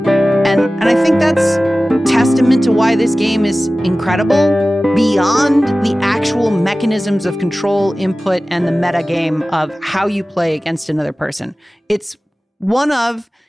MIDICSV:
0, 0, Header, 1, 3, 480
1, 0, Start_track
1, 0, Key_signature, 1, "major"
1, 0, Tempo, 534759
1, 39, Time_signature, 4, 2, 24, 8
1, 11514, End_track
2, 0, Start_track
2, 0, Title_t, "Clean electric guitar"
2, 0, Program_c, 0, 27
2, 58, Note_on_c, 0, 67, 74
2, 69, Note_on_c, 0, 74, 101
2, 495, Note_off_c, 0, 67, 0
2, 514, Note_on_c, 0, 62, 67
2, 520, Note_on_c, 0, 71, 92
2, 547, Note_off_c, 0, 74, 0
2, 580, Note_off_c, 0, 62, 0
2, 583, Note_off_c, 0, 71, 0
2, 758, Note_on_c, 0, 64, 72
2, 765, Note_on_c, 0, 72, 89
2, 1203, Note_off_c, 0, 64, 0
2, 1207, Note_off_c, 0, 72, 0
2, 1225, Note_on_c, 0, 64, 70
2, 1226, Note_on_c, 0, 72, 90
2, 1676, Note_off_c, 0, 64, 0
2, 1708, Note_on_c, 0, 60, 67
2, 1709, Note_off_c, 0, 72, 0
2, 1712, Note_on_c, 0, 69, 74
2, 1754, Note_off_c, 0, 60, 0
2, 1755, Note_off_c, 0, 69, 0
2, 1839, Note_on_c, 0, 60, 60
2, 1847, Note_on_c, 0, 67, 73
2, 3355, Note_off_c, 0, 60, 0
2, 3359, Note_off_c, 0, 67, 0
2, 3862, Note_on_c, 0, 74, 94
2, 3874, Note_on_c, 0, 67, 74
2, 4319, Note_off_c, 0, 67, 0
2, 4342, Note_off_c, 0, 74, 0
2, 4345, Note_on_c, 0, 62, 69
2, 4345, Note_on_c, 0, 71, 86
2, 4795, Note_off_c, 0, 62, 0
2, 4797, Note_off_c, 0, 71, 0
2, 4801, Note_on_c, 0, 69, 81
2, 4829, Note_on_c, 0, 62, 63
2, 5044, Note_off_c, 0, 69, 0
2, 5047, Note_on_c, 0, 67, 81
2, 5053, Note_off_c, 0, 62, 0
2, 5070, Note_on_c, 0, 59, 64
2, 5512, Note_off_c, 0, 67, 0
2, 5516, Note_off_c, 0, 59, 0
2, 5516, Note_on_c, 0, 69, 71
2, 5535, Note_on_c, 0, 62, 57
2, 6457, Note_off_c, 0, 69, 0
2, 6467, Note_off_c, 0, 62, 0
2, 7735, Note_on_c, 0, 67, 59
2, 7754, Note_on_c, 0, 74, 76
2, 8171, Note_off_c, 0, 67, 0
2, 8198, Note_off_c, 0, 74, 0
2, 8199, Note_on_c, 0, 62, 58
2, 8201, Note_on_c, 0, 71, 77
2, 8420, Note_off_c, 0, 62, 0
2, 8440, Note_off_c, 0, 71, 0
2, 8443, Note_on_c, 0, 64, 62
2, 8447, Note_on_c, 0, 72, 79
2, 8507, Note_off_c, 0, 64, 0
2, 8510, Note_off_c, 0, 72, 0
2, 8700, Note_on_c, 0, 72, 75
2, 8703, Note_on_c, 0, 64, 61
2, 8762, Note_off_c, 0, 64, 0
2, 8762, Note_off_c, 0, 72, 0
2, 8922, Note_on_c, 0, 74, 82
2, 8932, Note_on_c, 0, 66, 60
2, 9365, Note_off_c, 0, 74, 0
2, 9371, Note_off_c, 0, 66, 0
2, 9410, Note_on_c, 0, 76, 80
2, 9414, Note_on_c, 0, 67, 67
2, 11051, Note_off_c, 0, 76, 0
2, 11053, Note_off_c, 0, 67, 0
2, 11514, End_track
3, 0, Start_track
3, 0, Title_t, "Nylon-string guitar"
3, 0, Program_c, 1, 24
3, 39, Note_on_c, 1, 48, 74
3, 43, Note_on_c, 1, 52, 61
3, 54, Note_on_c, 1, 55, 58
3, 63, Note_on_c, 1, 62, 63
3, 68, Note_on_c, 1, 64, 67
3, 282, Note_off_c, 1, 55, 0
3, 286, Note_on_c, 1, 55, 63
3, 515, Note_off_c, 1, 52, 0
3, 518, Note_off_c, 1, 48, 0
3, 519, Note_on_c, 1, 52, 63
3, 1004, Note_on_c, 1, 43, 72
3, 1468, Note_off_c, 1, 52, 0
3, 1479, Note_on_c, 1, 52, 59
3, 1694, Note_off_c, 1, 62, 0
3, 1704, Note_on_c, 1, 62, 56
3, 1923, Note_off_c, 1, 62, 0
3, 1930, Note_off_c, 1, 52, 0
3, 1932, Note_off_c, 1, 43, 0
3, 1950, Note_on_c, 1, 45, 73
3, 1958, Note_on_c, 1, 60, 59
3, 2184, Note_off_c, 1, 55, 0
3, 2195, Note_on_c, 1, 55, 61
3, 2432, Note_on_c, 1, 52, 62
3, 2911, Note_off_c, 1, 45, 0
3, 2922, Note_on_c, 1, 40, 68
3, 3396, Note_on_c, 1, 47, 58
3, 3634, Note_off_c, 1, 47, 0
3, 3645, Note_on_c, 1, 45, 65
3, 3844, Note_off_c, 1, 52, 0
3, 3847, Note_off_c, 1, 60, 0
3, 3873, Note_off_c, 1, 40, 0
3, 3876, Note_on_c, 1, 43, 70
3, 3878, Note_off_c, 1, 45, 0
3, 3879, Note_off_c, 1, 64, 0
3, 3882, Note_on_c, 1, 67, 65
3, 4128, Note_on_c, 1, 62, 57
3, 4590, Note_off_c, 1, 67, 0
3, 4594, Note_on_c, 1, 67, 66
3, 4818, Note_off_c, 1, 62, 0
3, 4822, Note_on_c, 1, 62, 65
3, 5059, Note_off_c, 1, 43, 0
3, 5070, Note_on_c, 1, 43, 61
3, 5078, Note_off_c, 1, 55, 0
3, 5082, Note_on_c, 1, 59, 53
3, 5318, Note_on_c, 1, 47, 54
3, 5549, Note_off_c, 1, 47, 0
3, 5553, Note_on_c, 1, 48, 60
3, 5763, Note_off_c, 1, 43, 0
3, 5769, Note_off_c, 1, 59, 0
3, 5791, Note_on_c, 1, 50, 74
3, 5792, Note_off_c, 1, 48, 0
3, 5796, Note_off_c, 1, 67, 0
3, 5800, Note_on_c, 1, 67, 63
3, 6045, Note_off_c, 1, 67, 0
3, 6048, Note_on_c, 1, 67, 66
3, 6265, Note_on_c, 1, 55, 63
3, 6498, Note_off_c, 1, 67, 0
3, 6502, Note_on_c, 1, 67, 67
3, 6742, Note_off_c, 1, 67, 0
3, 6745, Note_on_c, 1, 67, 65
3, 6978, Note_on_c, 1, 45, 62
3, 6981, Note_off_c, 1, 62, 0
3, 6984, Note_on_c, 1, 62, 55
3, 7222, Note_off_c, 1, 67, 0
3, 7226, Note_on_c, 1, 64, 63
3, 7347, Note_off_c, 1, 64, 0
3, 7347, Note_on_c, 1, 67, 52
3, 7681, Note_off_c, 1, 62, 0
3, 7705, Note_off_c, 1, 45, 0
3, 7706, Note_off_c, 1, 67, 0
3, 7709, Note_on_c, 1, 48, 66
3, 7714, Note_on_c, 1, 64, 62
3, 7957, Note_on_c, 1, 59, 55
3, 8073, Note_off_c, 1, 59, 0
3, 8073, Note_on_c, 1, 62, 46
3, 8191, Note_off_c, 1, 48, 0
3, 8191, Note_off_c, 1, 50, 0
3, 8195, Note_on_c, 1, 52, 60
3, 8433, Note_off_c, 1, 64, 0
3, 8437, Note_on_c, 1, 64, 65
3, 8670, Note_off_c, 1, 62, 0
3, 8681, Note_on_c, 1, 62, 55
3, 8919, Note_on_c, 1, 43, 63
3, 8923, Note_off_c, 1, 55, 0
3, 8926, Note_on_c, 1, 55, 56
3, 9146, Note_off_c, 1, 64, 0
3, 9150, Note_on_c, 1, 64, 56
3, 9611, Note_off_c, 1, 43, 0
3, 9612, Note_off_c, 1, 62, 0
3, 9623, Note_on_c, 1, 45, 62
3, 9633, Note_off_c, 1, 64, 0
3, 9637, Note_on_c, 1, 67, 59
3, 9882, Note_on_c, 1, 60, 55
3, 10113, Note_off_c, 1, 52, 0
3, 10117, Note_on_c, 1, 52, 55
3, 10356, Note_off_c, 1, 67, 0
3, 10360, Note_on_c, 1, 64, 64
3, 10499, Note_off_c, 1, 64, 0
3, 10499, Note_on_c, 1, 67, 55
3, 10601, Note_off_c, 1, 60, 0
3, 10612, Note_on_c, 1, 60, 55
3, 10833, Note_off_c, 1, 45, 0
3, 10845, Note_off_c, 1, 55, 0
3, 10846, Note_on_c, 1, 40, 58
3, 10855, Note_on_c, 1, 55, 53
3, 11077, Note_off_c, 1, 67, 0
3, 11088, Note_on_c, 1, 67, 52
3, 11514, Note_off_c, 1, 40, 0
3, 11514, Note_off_c, 1, 52, 0
3, 11514, Note_off_c, 1, 55, 0
3, 11514, Note_off_c, 1, 60, 0
3, 11514, Note_off_c, 1, 67, 0
3, 11514, End_track
0, 0, End_of_file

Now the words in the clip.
And and I think that's testament to why this game is incredible beyond the actual mechanisms of control input and the meta game of how you play against another person. It's one of,